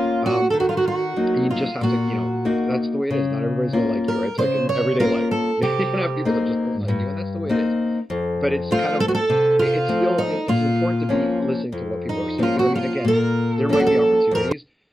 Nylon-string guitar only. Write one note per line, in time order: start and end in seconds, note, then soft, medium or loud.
0.00 0.41 A#3 soft
0.00 0.41 C#4 soft
0.00 0.41 F4 soft
0.54 1.14 D#3 medium
1.16 1.67 F#3 soft
1.16 1.67 A#3 soft
1.16 1.67 D#4 soft
1.81 2.44 A#2 medium
2.45 2.97 A#3 soft
2.45 2.97 D#4 soft
2.45 2.98 F#4 soft
3.11 3.73 C#3 medium
3.73 4.24 A#3 soft
3.73 4.24 C#4 soft
3.73 4.24 F4 soft
4.38 4.98 C#3 medium
4.99 5.49 A#3 soft
4.99 5.50 C#4 soft
4.99 5.50 F4 soft
5.62 6.23 C3 medium
6.25 6.75 A#3 soft
6.25 6.75 C4 soft
6.25 6.76 D#4 soft
6.88 7.47 G2 medium
7.49 7.98 A#3 soft
7.49 7.98 C4 soft
7.49 7.99 D#4 soft
8.10 8.69 F2 medium
8.71 9.18 F3 soft
8.71 9.19 A3 soft
8.71 9.19 C4 soft
9.30 9.87 C3 medium
9.88 10.37 F3 soft
9.88 10.37 A3 soft
9.88 10.37 C4 medium
10.48 11.08 A#2 medium
11.09 11.60 F3 soft
11.09 11.61 A#3 soft
11.09 11.61 C#4 soft
11.72 12.37 F2 medium
12.38 12.92 F3 soft
12.38 12.92 A#3 soft
12.38 12.93 C#4 soft
13.05 13.67 A#2 medium
13.69 14.19 F3 soft
13.69 14.19 A#3 soft
13.69 14.20 C#4 soft
14.31 14.52 F2 medium